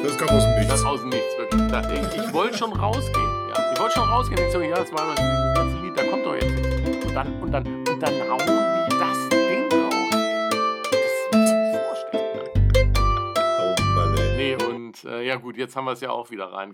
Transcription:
Already playing: C4 E4 G4
0.08 A4
0.28 A1 A3 E5
0.62 E5
0.70 G4 A4 C5 D5
1.12 G4 A4 C5
1.51 A1 A3 E5
1.58 E5
1.69 E5
1.73 E5
1.83 E5
1.89 G4 A4 E5
1.93 C5 E5
2.03 E5
2.11 E5
2.18 E5
2.34 G4 A4 C5
2.74 G1 G3
2.93 C5
3.14 F4 G4 B4 D5
3.55 F4 G4 B4 E5
3.76 E5
3.96 G1 G3 D5
4.37 F4 G4 C5 D5
4.76 F4 G4 B4
4.97 A4
5.17 C2 C3 E5
5.55 C4 D5
5.60 D4 E4
5.97 C4 C5
6.02 D4 E4
6.41 C2 C3 C5
6.49 C5
6.57 C5
6.63 C5
6.71 C5
6.77 C5
6.83 C4 D4 E4 C5
6.93 C5
7.01 G1 C5
7.08 C5
7.24 A1 C4 D4 E4
7.47 B1
7.65 C3
7.86 B4
8.06 G3 C4 E4 C5
8.39 F5
8.46 G3 C4 E4 E5
8.87 C3 D5
9.30 G3 C4 E4 C5
9.70 G3 C4 E4 B4
9.91 A4
10.10 A3 E5
10.51 G4 A4 C5 D5
10.84 D5
10.91 G4 A4 C5
11.32 A3 E5
11.73 G4 A4 C5
12.13 G4 A4 C5 E5
12.34 C5
12.55 G1 G3
12.75 C5
12.95 F4 G4 B4 D5
13.36 F4 G4 B4 E5
13.77 G1 G3 D5
14.17 F4 G4 C5 D5
14.58 F4 G4 B4

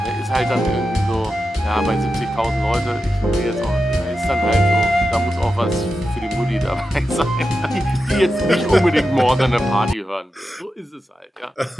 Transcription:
0.00 G#5
0.05 G#2, ride
0.29 G5
0.35 A#2, hi-hat pedal, ride
0.40 F5
0.45 snare
0.55 F3 A#3 D#4 G#4 C5, snare
0.59 G5
0.65 G#2, ride
0.95 G2, hi-hat pedal, ride
1.14 kick, ride
1.24 F2, ride
1.28 F5
1.54 D#2 G#5, hi-hat pedal, ride
1.74 D#3 G#3 D4 G4 A#4
1.84 C2, ride
1.88 G5
2.14 C#2, hi-hat pedal, ride
2.37 F5
2.44 C2, ride
2.74 G#1, hi-hat pedal, ride
3.03 G1, ride
3.22 F3 A#3 D#4 G#4 C5
3.33 D2, hi-hat pedal, ride
3.52 D5, ride
3.63 C2 D#5, ride
3.93 F2, hi-hat pedal, ride
4.04 D#5
4.14 F5
4.23 D#2, ride
4.42 F3 A#3 D#4 G#4 C5
4.52 G2, hi-hat pedal, ride
4.83 G#2, ride
4.93 F2
5.01 D#2, kick
5.13 F2, hi-hat pedal, ride
5.31 ride
5.42 G2, ride
5.60 F3 A#3 D#4 G#4 C5
5.72 G#2, hi-hat pedal, ride
5.82 F2
5.91 D#2, ride
6.01 A#1 G#5, ride
6.21 F5, muted upright bass stroke
6.31 C2, hi-hat pedal, ride
6.52 D#5
6.61 G#1, ride
6.65 F5
6.91 C2, hi-hat pedal, ride
7.09 F3 A#3 D#4 G#4 C5, snare, ride
7.20 A#1, ride
7.25 C6
7.40 G#5, snare
7.50 G#1, hi-hat pedal, ride
7.69 G5, snare
7.80 C2, ride
7.85 G#5
8.09 D#2 G#3 C#4 G4 C5 D#5, hi-hat pedal, ride
8.31 D#5
8.39 F2 F3 A#3 D#4 G#4 C5, ride
8.58 snare
8.69 G2, hi-hat pedal, ride
8.73 F5
8.99 G#2 D#5, ride
9.17 ride
9.29 C3, hi-hat pedal, ride
9.47 G#5, kick
9.58 A#2 C3 G3 F4 A#4 C#5, ride
9.88 F2, hi-hat pedal, ride

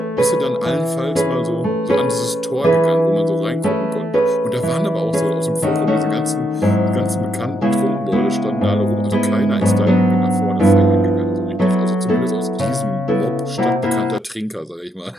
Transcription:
Already playing: A3
0.17 C#4 G#4 B4
0.66 E3
1.15 C#4 G#4 B4
1.64 A3
1.89 C#4 G#4 B4
2.64 E3 D4 G#4 B4
3.64 A3 C#4 G#4 B4
4.14 C#4 G#4 B4
4.63 E3
5.13 C#4 G#4 B4
5.62 D#3 A3 C#4 F#4
5.87 A3 C#4 F#4
6.62 G#2 F#3 C4 E4
7.61 C#3 G#3 B3 E4
8.12 G#3 B3 E4
8.61 G#2
9.12 G#3 B3 E4
9.61 G#2 F#3 B3 D4
9.87 F#3 B3 D4
10.59 G2 F3 B3 E4
11.59 F#3 B3 E4 A4
12.09 B3 E4 A4
12.59 C#3
13.08 B3 E4 A4
13.58 C3 A#3 E4 F#4
13.83 A#3 E4 F#4

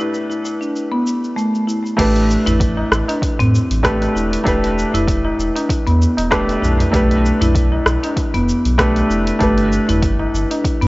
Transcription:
Already playing: A3 D4 G4 B4
0.00 E4, shaker
0.14 shaker
0.30 E4, shaker
0.45 shaker
0.61 D4, shaker
0.76 shaker
0.92 B3
1.07 shaker
1.24 shaker
1.36 A3, shaker
1.55 shaker
1.67 E4, shaker
1.86 shaker
1.97 A1 A3 D4 G4 B4, kick, open hi-hat, crash, shaker
2.16 open hi-hat, tabla tin
2.30 shaker
2.46 A1 E4, open hi-hat, tabla ge, shaker
2.60 kick, open hi-hat, shaker
2.77 E4, tabla na
2.91 A1, cross-stick, shaker
3.08 D4, open hi-hat, tabla na, tabla tin, shaker
3.22 kick, open hi-hat, shaker
3.39 A2 C4, open hi-hat, tabla ge
3.55 shaker
3.71 A1, open hi-hat, shaker
3.83 A3 D4 G4 B4, kick, cross-stick, open hi-hat, shaker
4.01 open hi-hat, tabla na, shaker
4.15 E1 E4, shaker
4.33 open hi-hat, shaker
4.44 E1 A3 D4 G4, kick, open hi-hat, shaker
4.48 B4
4.63 open hi-hat, tabla tin
4.78 shaker
4.94 E1 E4, open hi-hat, tabla ge, shaker
5.08 kick, open hi-hat, shaker
5.25 E4, tabla na
5.39 E1, shaker
5.56 D4, open hi-hat, tabla na, tabla tin, shaker
5.70 kick, open hi-hat, shaker
5.87 E2 B3, open hi-hat
6.02 shaker
6.17 E1, open hi-hat, tabla na, shaker
6.31 A3 D4 G4 B4, kick, cross-stick, open hi-hat, shaker
6.49 open hi-hat, tabla na, shaker
6.62 B1 E4, tabla ge, shaker
6.79 open hi-hat, tabla na, tabla tin, tabla ge, shaker
6.91 B1 A3 D4 G4 B4, kick, open hi-hat, shaker
7.10 open hi-hat, tabla tin
7.25 shaker
7.41 B1 E4, open hi-hat, tabla ge, shaker
7.55 kick, open hi-hat, shaker
7.72 E4, tabla na
7.86 B1, cross-stick, shaker
8.03 D4, open hi-hat, tabla na, tabla tin, shaker
8.17 kick, open hi-hat, shaker
8.34 F1 B3, open hi-hat, tabla ge
8.49 shaker
8.65 B1, open hi-hat, shaker
8.78 A3 D4 G4 B4, kick, cross-stick, open hi-hat, shaker
8.96 open hi-hat, tabla na, shaker
9.10 F1 E4, shaker
9.27 open hi-hat, shaker
9.39 G1 A3 D4 G4 B4, kick, open hi-hat, shaker
9.58 open hi-hat, tabla tin
9.72 shaker
9.89 G1 E4, open hi-hat, tabla ge, shaker
10.02 kick, open hi-hat, shaker
10.19 E4, tabla na
10.34 G1, shaker
10.51 D4, open hi-hat, tabla na, tabla tin, shaker
10.64 kick, open hi-hat, shaker
10.81 G2 B3, open hi-hat

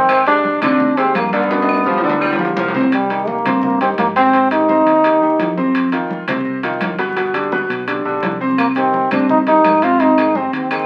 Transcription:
Already playing: G#1 D#3 C4 D#4 D#5
0.09 C3, high conga, high timbale, claves
0.27 G#3 D4 G4 G#4, high conga, high timbale
0.44 high conga, low timbale
0.62 D#2 C3 D3 C4 D4 D5, high conga, low conga, high timbale, claves
0.80 high conga, low conga
0.97 C3 G#3 C4 G4 G#4, high conga, high timbale
1.15 G2 A#3, high conga, high timbale, low timbale, claves
1.33 D3 D#3 B3 D4 D5, high conga, high timbale
1.51 B2 D4 D5, high conga, high timbale
1.62 high timbale
1.69 high conga, claves
1.74 high timbale
1.86 F3 F4 G4, high conga
1.98 low timbale
2.03 D2 D3 D4 D5, high conga
2.10 low timbale
2.21 G3, high conga, low timbale, claves
2.33 low timbale
2.39 D2 F3 F4 G4, high conga
2.45 low timbale
2.57 C2 F3, high conga, low timbale
2.68 low timbale
2.74 C3 C4 C5, low conga
2.81 low timbale
2.92 G3, high conga, high timbale
3.10 D#3 D#4 G4, high conga, high timbale
3.27 A#3, high conga, low timbale
3.45 G2 C3 C4 C5, high conga, low conga, high timbale
3.63 A#3, high conga, low conga
3.81 D#3 C4 D#4 G4, high conga, high timbale
3.98 G#2 A#3, high conga, high timbale, low timbale
4.16 C3 C4 C5, high conga, high timbale
4.33 C3 C4 C5, high conga, high timbale
4.51 D#3 D#4 G4, high conga, high timbale
4.68 C3 C4 C5, high conga, low timbale
4.86 D#2, high conga, high timbale
5.04 D#3 D#4 G4, high conga, high timbale
5.21 D#2 D#3 D#4 G4, high conga
5.39 F2, high conga, high timbale, low timbale
5.57 C3 C4 C5, high conga
5.75 high timbale
5.92 D#3 D#4 F4, high conga, high timbale
6.10 high conga, low timbale
6.28 C2 C3 C4 C5, high conga, low conga, high timbale
6.46 high conga
6.63 D#3 D#4 F4, high conga, high timbale
6.81 G1, high conga, high timbale, low timbale
6.98 B2 B3 B4, high conga, high timbale
7.16 B2 B3 B4, high conga, high timbale
7.34 D3 D4 G4, high conga, high timbale
7.52 B2 B3 B4, high conga, low timbale
7.69 B1, high conga, high timbale
7.87 D3 D4 G4, high conga, high timbale
8.05 B1 D3 D4 G4, high conga
8.22 C2, high conga, high timbale, low timbale
8.40 C3 C4 C5
8.58 A#3, high conga, high timbale, claves
8.76 D#3 C4 D#4 G4, high conga, high timbale
8.93 high conga, low timbale
9.11 G2 C3 C4 D4 C5, high conga, low conga, high timbale, claves
9.29 D#4, high conga, low conga
9.47 D#3 D#4 G4, high conga, high timbale
9.64 G#2, high conga, high timbale, low timbale, claves
9.82 C3 C4 F4 C5, high timbale
10.00 C3 C4 D#4 C5, high conga, high timbale
10.18 D#3 D#4 G#4, high conga, high timbale, claves
10.35 C3 C4 C5, high conga, low timbale
10.53 D#2 C4, high conga, high timbale
10.71 D#3 D#4 G#4, high conga, high timbale, claves

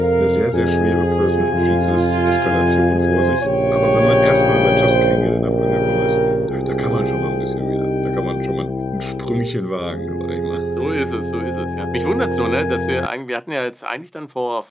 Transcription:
Already playing: F2 A#4
0.00 C3 F4 F5
0.52 F2 C3 F4 G#4 G#5
1.04 C3 F4 G#5
1.53 F2 F4
2.00 C3 F4 G#5
2.46 F2
2.92 C3 F4 G#4
2.96 G#5
3.17 C5
3.42 A#1 C#3 G4 C#5 G5
4.91 C5
5.17 G#4
5.42 C#3 G4 A#4 G5
6.48 C2 C3 F4 G#4 G5
7.57 C3 D#4 G4 G5
8.14 F4
8.66 C3 E4 G5
8.94 G#4
9.22 G4 A#4
9.50 G4
9.79 F2 C3 F4 G#4 G#5
11.40 C5
11.66 G#4
11.90 A#4
12.95 G#4

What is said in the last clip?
eine sehr, sehr schwere Personal Jesus-Eskalation vor sich. Aber wenn man erstmal bei Just Can't Get Enough angekommen ist, da, da, kann man schon mal ein bisschen wieder. Da kann man schon mal ein Sprüngchen wagen, sag ich mal. So ist es, so ist es, ja. Mich wundert es nur, ne, dass wir eigentlich, wir hatten ja jetzt eigentlich dann vor,